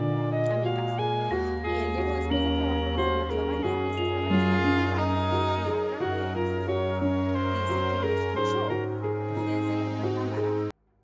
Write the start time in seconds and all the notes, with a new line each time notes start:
Already playing: A#2 G#3 A#3
0.00 D3 D5
0.32 D#5
0.65 F#4 F5
0.98 G#4 G#5
1.30 D#2 D#3 F#3 C#4 F#4 A#6
1.64 F4 G#4
1.98 F#4
2.31 C#4 A#4 F#7
2.97 F#4 C5
3.24 C5
3.30 G#4 A#4
3.63 F#2 F#3 D#4 F#4 G#4 A#4
3.97 F4 F7
4.30 F#3 F4
4.64 C#4
4.98 D#4
5.32 F#4
5.66 G#4
5.99 F#2 F#3 C#4 F#4 A#4
6.34 F4 A#4
6.67 F#4 C#5
7.01 C#4 C#5
7.35 C5
7.69 F#4
8.03 G#4 A#4
8.36 G#2 G#3 C4 D#4 G#4 C5
8.70 F#4 A#4
9.03 G#4
9.37 D#4
10.03 F#4
10.37 G#4